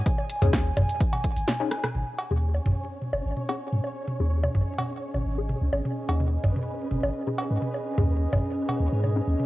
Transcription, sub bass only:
X:1
M:4/4
L:1/16
Q:1/4=127
K:G#m
V:1 name="Sub bass" clef=bass
z3 D,,2 z G,,, z4 G,,, z4 | G,,, z2 D,,2 z G,,, z3 F,,, G,,, z3 G,, | z3 D,,2 z G,,, z4 G,,, G,,,2 z C,, | G,,, z2 D,,2 z G,,, z3 F,,, G,,, z3 G,, |
z3 D,,2 z G,,, z3 D,, G,,2 z D,, z |]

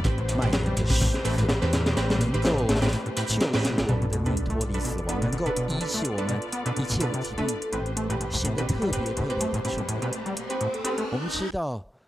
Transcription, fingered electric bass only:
X:1
M:4/4
L:1/16
Q:"Swing 16ths" 1/4=125
K:Am
V:1 name="Fingered electric bass" clef=bass
A,,,3 A,,,3 A,,,3 z A,,,3 E,,3 | A,,,3 A,,,3 A,,,2 z8 | B,,,16- | B,,,16 |
A,,,16- | A,,,12 z4 |]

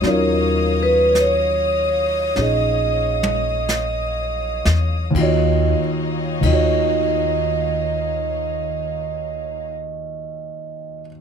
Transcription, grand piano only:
X:1
M:4/4
L:1/16
Q:"Swing" 1/4=40
K:Ebm
V:1 name="Grand piano"
[G,DEFd]8 [DEA]8 | [E,,E,FGd] z2 [E,,E,FGd]12- [E,,E,FGd] |]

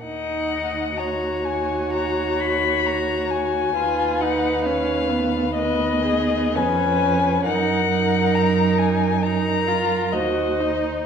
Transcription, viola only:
X:1
M:4/4
L:1/8
Q:1/4=65
K:Ebm
V:1 name="Viola"
E2 G6 | F E D C C2 D2 | [K:Ebdor] E E3 E F G E |]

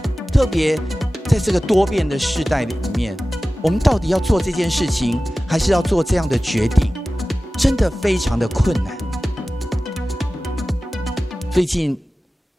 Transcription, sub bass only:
X:1
M:4/4
L:1/8
Q:"Swing 16ths" 1/4=124
K:Bm
V:1 name="Sub bass" clef=bass
z B,,, z B,,, z B,,, z B,,, | z B,,, z B,,, z B,,, z B,,, | z B,,, z B,,, z B,,, z B,,, | z B,,, z B,,, z B,,, z B,,, |
z B,,, z B,,, z B,,, z B,,, | z B,,, z B,,, z B,,, z B,,, |]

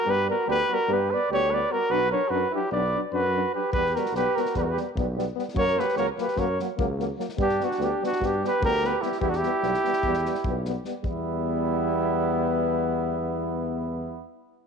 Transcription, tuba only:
X:1
M:9/8
L:1/8
Q:3/8=98
K:none
V:1 name="Tuba" clef=bass
G,,2 D,, z G,,2 D,,3 | B,,,2 ^F,, z B,,,2 F,,3 | E,,2 B,,, z E,,2 B,,,3 | ^F,,2 ^C,, z F,,2 C,,3 |
G,,2 D,, z G,,2 D,,3 | E,,2 B,,, z E,,2 B,,,3 | E,,8- E,,- | E,,8- E,, |]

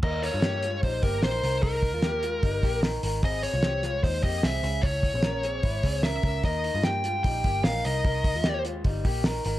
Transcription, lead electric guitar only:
X:1
M:4/4
L:1/8
Q:1/4=150
K:Cphr
V:1 name="Lead electric guitar"
e d3 c B c2 | B6 z2 | e d3 c e _f2 | d6 _f2 |
e2 g2 g2 f e- | e3 z4 z |]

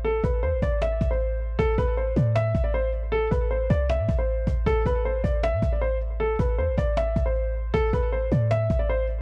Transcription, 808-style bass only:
X:1
M:4/4
L:1/16
Q:1/4=156
K:Am
V:1 name="808-style bass" clef=bass
A,,,2 A,,,2 E,, A,,, A,,,4 A,,,6 | A,,,2 A,,,4 A,,4 A,,,6- | A,,,2 A,,,4 C,,3 A,, A,,,4 A,,,2 | A,,,2 A,,,4 A,,,3 A,, A,,,6- |
A,,,2 A,,,2 E,, A,,, A,,,4 A,,,6 | A,,,2 A,,,4 A,,4 A,,,6 |]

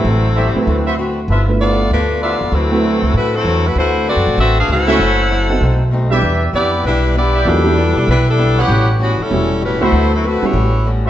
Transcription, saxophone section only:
X:1
M:4/4
L:1/8
Q:"Swing" 1/4=194
K:Dmix
V:1 name="Saxophone section"
[F,CEA]6 z2 | z2 [B,=FAd]2 [A,DFB]2 [B,FAd]2 | [F,CEA]4 [A,EFB] [F,CEA]2 [A,EFB] | [A,EFc]2 [CFAd]2 [CFAe] [D^GB=f] [EAc^f]2- |
[EAcf]6 z2 | z2 [B,EGd]2 [G,DEB]2 [B,EGd]2 | [G,DEA]4 [G,DEB] [G,DEA]2 [E,B,^CG]- | [E,B,^CG] z [E,B,CF] [G,CEA]3 [G,CEB] [A,EF=c]- |
[A,EFc] [F,CEA] [A,EFB] [B,EG^c]3 z2 |]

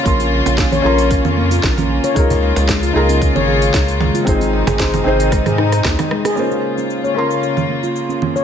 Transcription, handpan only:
X:1
M:4/4
L:1/16
Q:"Swing 16ths" 1/4=114
K:Bbm
V:1 name="Handpan"
B, F z D2 d B4 B, F z D2 d | A4 A, F z D2 d A4 A, F | z E2 A c4 A, A E z2 E A, A | B, F z D2 d B4 B, F z D2 d |]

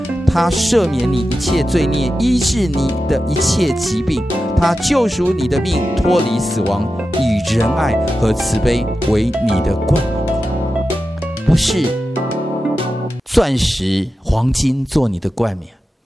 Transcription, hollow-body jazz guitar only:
X:1
M:4/4
L:1/8
Q:"Swing" 1/4=127
K:Dmix
V:1 name="Hollow-body jazz guitar"
[Cc] [B,B] [A,A] [G,G] [F,F] [D,D] [C,C] [F,F]- | [F,F]4 z2 G =F | F A c e (3f d A F G | =F B, z3 c e ^c |
d e f g f A c e | f A c e f e d ^c | c A B G F D z2 |]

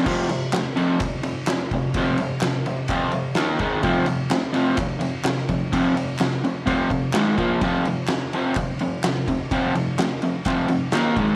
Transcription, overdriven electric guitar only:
X:1
M:4/4
L:1/8
Q:1/4=127
K:Eblyd
V:1 name="Overdriven electric guitar" clef=bass
[F,,C,F,] [F,,C,] [F,,C,] [F,,C,F,] [F,,C,] [F,,C,] [F,,C,] [F,,C,] | [F,,C,F,] [F,,C,] [F,,C,] [F,,C,] [F,,C,F,] [F,,C,] [E,B,E] [_A,,E,_A,] | [F,,C,F,] [F,,C,] [F,,C,] [F,,C,F,] [F,,C,] [F,,C,] [F,,C,] [F,,C,] | [F,,C,F,] [F,,C,] [F,,C,] [F,,C,] [F,,C,F,] [F,,C,] [_A,,E,_A,] [B,,F,B,] |
[F,,C,F,] [F,,C,] [F,,C,] [F,,C,F,] [F,,C,] [F,,C,] [F,,C,] [F,,C,] | [F,,C,F,] [F,,C,] [F,,C,] [F,,C,] [F,,C,F,] [F,,C,] [E,B,E] [_A,,E,_A,] |]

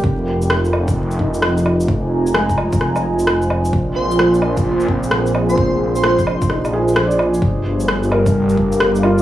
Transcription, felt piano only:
X:1
M:4/4
L:1/16
Q:"Swing 16ths" 1/4=130
K:Fdor
V:1 name="Felt piano"
G2 z8 E6- | E4 A,12- | A,2 z8 C6- | C8 E2 A c d4- |
d4 z2 B8 F2 |]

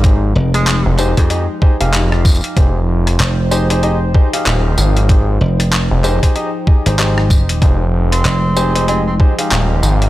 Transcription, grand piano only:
X:1
M:4/4
L:1/16
Q:"Swing 16ths" 1/4=95
K:Fm
V:1 name="Grand piano"
[EGAc] z4 z [EGAc] [EGAc] [EGAe] z [EGAc] [EGAf]4- [EGAf] | [EGAc] z4 z [EGAc] [EGAc] [EGAe] z [EGAc] [EGAf]4- [EGAf] | [EGAc] z4 z [EGAc] [EGAc] [EGAe] z [EGAe] [EGAc] [EGAc]4 | [EGAc] z4 z [EGAc] [EGAc] [EGAe] z [EGAc] [EGAf]4- [EGAf] |]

